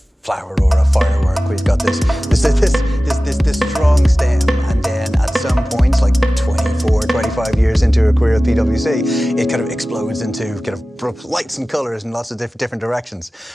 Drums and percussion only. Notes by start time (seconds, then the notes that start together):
0.58 kick
0.71 closed hi-hat, low woodblock
0.93 closed hi-hat
1.01 cross-stick
1.23 kick
1.36 closed hi-hat, low woodblock
1.58 closed hi-hat
1.66 kick
1.80 closed hi-hat, low woodblock
1.87 cross-stick
2.01 kick, closed hi-hat
2.09 low woodblock
2.23 closed hi-hat
2.31 kick
2.45 closed hi-hat, low woodblock
2.67 closed hi-hat
2.74 cross-stick
3.10 closed hi-hat, low woodblock
3.32 closed hi-hat
3.40 kick
3.54 closed hi-hat
3.62 cross-stick
3.75 closed hi-hat, low woodblock
3.97 closed hi-hat
4.05 kick
4.19 closed hi-hat, low woodblock
4.41 closed hi-hat
4.48 cross-stick
4.70 kick
4.84 closed hi-hat, low woodblock
5.06 closed hi-hat
5.14 kick
5.28 closed hi-hat, low woodblock
5.35 cross-stick
5.49 kick, closed hi-hat
5.57 low woodblock
5.71 closed hi-hat
5.79 kick
5.93 closed hi-hat, low woodblock
6.15 closed hi-hat
6.23 cross-stick
6.37 closed hi-hat
6.58 closed hi-hat, low woodblock
6.66 cross-stick
6.80 closed hi-hat
6.88 kick
7.02 closed hi-hat
7.09 cross-stick
7.23 closed hi-hat, low woodblock
7.45 closed hi-hat
7.53 kick
7.75 kick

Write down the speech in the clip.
flower or a firework. We've got this this this this this, this strong stem, and then at some points, like 24, 25 years mm. into a career at PwC, it kind of explodes into kind of lights and colours in lots of different different directions.